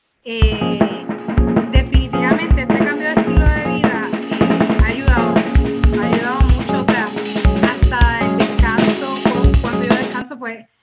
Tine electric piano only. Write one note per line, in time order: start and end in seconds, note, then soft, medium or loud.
0.61 0.71 F3 medium
0.61 0.71 A#3 medium
0.61 0.72 C#4 medium
0.61 0.71 G#4 medium
1.37 1.53 F3 medium
1.37 1.53 A#3 medium
1.37 1.53 C#4 medium
1.37 1.53 G#4 medium
2.13 2.29 F3 medium
2.13 2.29 A#3 medium
2.13 2.29 C#4 medium
2.13 2.29 G#4 loud
3.27 3.43 F3 medium
3.27 3.43 A#3 medium
3.27 3.43 C#4 medium
3.27 3.43 G#4 medium
3.65 3.75 F3 medium
3.65 3.75 A#3 medium
3.65 3.75 C#4 medium
3.65 3.75 G#4 medium
4.41 4.57 F3 medium
4.41 4.57 A#3 medium
4.41 4.57 C#4 medium
4.41 4.57 G#4 medium
5.17 5.33 F3 medium
5.17 5.33 A#3 medium
5.17 5.33 C#4 medium
5.17 5.33 G#4 loud
6.03 6.13 F3 medium
6.03 6.12 A#3 medium
6.03 6.12 C#4 medium
6.03 6.12 G#4 medium
6.69 6.79 F#3 medium
6.69 6.79 G#3 medium
6.69 6.79 C#4 medium
6.69 6.79 G#4 medium
7.45 7.61 F#3 medium
7.45 7.61 G#3 medium
7.45 7.61 C#4 medium
7.45 7.61 G#4 medium
8.21 8.37 F#3 medium
8.21 8.37 G#3 medium
8.21 8.37 C#4 medium
8.21 8.37 G#4 loud
9.35 9.51 F#3 medium
9.35 9.51 G#3 medium
9.35 9.51 C#4 medium
9.35 9.51 G#4 medium
9.73 9.83 F#3 medium
9.73 9.83 G#3 medium
9.73 9.83 C#4 medium
9.73 9.83 G#4 medium